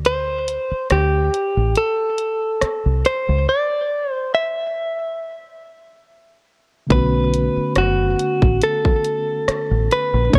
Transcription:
Already playing: D2
0.05 C5, closed hi-hat
0.48 closed hi-hat
0.71 muted fingered electric bass stroke
0.90 D2 G4, cross-stick, closed hi-hat
1.34 closed hi-hat
1.57 A1
1.76 A4, closed hi-hat
2.18 closed hi-hat
2.62 muted fingered electric bass stroke, cross-stick, closed hi-hat
2.86 C2
3.05 C5, closed hi-hat
3.29 C#2
3.49 D5
4.12 C5
4.34 E5
6.87 B1 C#3 A3 B3, kick, closed hi-hat
6.92 D3 C#4 F#4 B4
7.34 closed hi-hat
7.57 muted fingered electric bass stroke
7.76 F#1 F#4, cross-stick, closed hi-hat
8.20 closed hi-hat
8.42 A1, kick
8.62 A4, closed hi-hat
8.85 kick
9.04 closed hi-hat
9.48 muted fingered electric bass stroke, cross-stick, closed hi-hat
9.71 A1
9.91 B4, closed hi-hat
10.14 A#1
10.30 B1 A3 B3 D4, kick, closed hi-hat
10.35 C#5

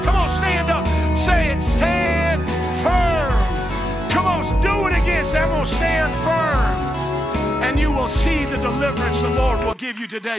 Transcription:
Already playing: F#4 B4 A5 D#6
0.04 D#2 F#3 B3 F#4, kick, ride
0.08 D#4 A4
0.46 E4
0.85 D#2 D#4, snare, ride, tambourine
1.26 D#2, kick
1.67 D#2 F#3 B3 C#4 D#4 A4, kick, ride
2.07 D#2
2.47 E2 F#3 B3 D#4 A4, snare, ride, tambourine
2.89 E1 E4, kick
3.29 F#1 F#2 C#3 E3 A3 C#4 F#4 A4 C#5 E6, kick, ride
3.68 A3 C#4 E4 A4
3.73 E3
4.10 F#1 D#4, snare, ride, tambourine
4.51 F#1 B4, kick
4.90 F#1 E3 A3 C#4 A4, kick, ride
5.32 F#1
5.71 G#1 E3 A3 B3 C#4, snare, ride, tambourine
5.75 A4
6.13 B1 E4 C#5
6.38 E5
6.53 C#2 C#3 E3 B3 C#4 F#4 G#4 C#5 B5, kick, ride
6.93 B3 C#4 E4 G#4
7.33 C#2 D#4 B4, snare, ride, tambourine
7.75 C#2, kick
8.14 C#2 E3 B3 C#4, kick, ride
8.19 G#4
8.56 C#2
8.97 D#2 B3 C#4 G#4, snare, ride, tambourine
9.37 C#2 E4, kick

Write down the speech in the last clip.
Come on, stand up. Say it, stand firm. Come on, do it again. Say, I'm going to stand firm. And you will see the deliverance the Lord will give you today.